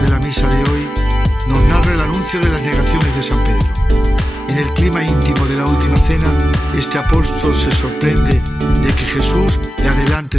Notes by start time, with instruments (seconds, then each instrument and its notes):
Already playing: analog synth bass G1, tine electric piano A3 B3 D4 G4 A4, analog synth pad A4 G5 B5
0.07 kick, closed hi-hat, shaker
0.22 closed hi-hat, shaker
0.37 analog synth bass E1, tine electric piano A3 B3 D4 G4 B4, open hi-hat, shaker
0.51 closed hi-hat, shaker
0.66 kick, clap, closed hi-hat, shaker
0.81 closed hi-hat, shaker
0.96 analog synth bass G1, open hi-hat, shaker
1.10 closed hi-hat, shaker
1.25 kick, closed hi-hat, shaker
1.40 closed hi-hat, shaker
1.54 tine electric piano A3 B3 D4 G4 B4, open hi-hat, shaker
1.69 closed hi-hat, shaker
1.84 kick, clap, closed hi-hat, shaker
1.99 closed hi-hat, shaker
2.13 open hi-hat, shaker
2.28 closed hi-hat, shaker
2.43 analog synth bass G1, tine electric piano A3 B3 D4 G4 A4, kick, closed hi-hat, shaker
2.58 closed hi-hat, shaker
2.72 analog synth bass E1, tine electric piano A3 B3 D4 G4 B4, clap, open hi-hat, shaker
2.87 closed hi-hat, shaker
3.01 kick, clap, closed hi-hat, shaker
3.16 closed hi-hat, shaker
3.31 analog synth bass G1, open hi-hat, shaker
3.46 closed hi-hat, shaker
3.60 kick, closed hi-hat, shaker
3.75 closed hi-hat, shaker
3.90 tine electric piano A3 B3 D4 G4 A4, open hi-hat, shaker
4.04 closed hi-hat, shaker
4.19 kick, clap, closed hi-hat, shaker
4.34 closed hi-hat, shaker
4.49 analog synth bass E2, open hi-hat, shaker
4.63 analog synth bass D2, closed hi-hat, shaker
4.78 analog synth bass D2, tine electric piano A3 C#4 D4 F#4 A4, analog synth pad A4 F#5 D6, kick, closed hi-hat, shaker
4.93 closed hi-hat, shaker
5.07 analog synth bass C#2, tine electric piano A3 C#4 D4 F#4 B4, open hi-hat, shaker
5.22 closed hi-hat, shaker
5.37 kick, clap, closed hi-hat, shaker
5.52 closed hi-hat, shaker
5.66 analog synth bass D2, open hi-hat, shaker
5.81 closed hi-hat, shaker
5.96 kick, closed hi-hat, shaker
6.11 closed hi-hat, shaker
6.25 tine electric piano A3 C#4 D4 F#4 A4, open hi-hat, shaker
6.40 closed hi-hat, shaker
6.54 kick, clap, closed hi-hat, shaker
6.69 closed hi-hat, shaker
6.84 open hi-hat, shaker
6.98 closed hi-hat, shaker
7.13 analog synth bass D2, tine electric piano A3 C#4 D4 F#4 A4, kick, closed hi-hat, shaker
7.28 closed hi-hat, shaker
7.43 analog synth bass C#2, tine electric piano A3 C#4 D4 F#4 A4, open hi-hat, shaker
7.57 closed hi-hat, shaker
7.72 kick, clap, closed hi-hat, shaker
7.87 closed hi-hat, shaker
8.02 analog synth bass D2, open hi-hat, shaker
8.16 closed hi-hat, shaker
8.31 kick, closed hi-hat, shaker
8.46 closed hi-hat, shaker
8.60 tine electric piano A3 C#4 D4 F#4 A4, open hi-hat, shaker
8.75 closed hi-hat, shaker
8.90 kick, clap, closed hi-hat, shaker
9.05 closed hi-hat, shaker
9.19 analog synth bass G1, tine electric piano A3 B3 D4 G4 A4, analog synth pad A4 G5 B5, open hi-hat, shaker
9.34 closed hi-hat, shaker
9.49 kick, closed hi-hat, shaker
9.63 closed hi-hat, shaker
9.78 analog synth bass E1, tine electric piano A3 B3 D4 G4 A4, open hi-hat, shaker
9.93 closed hi-hat, shaker
10.07 kick, clap, closed hi-hat, shaker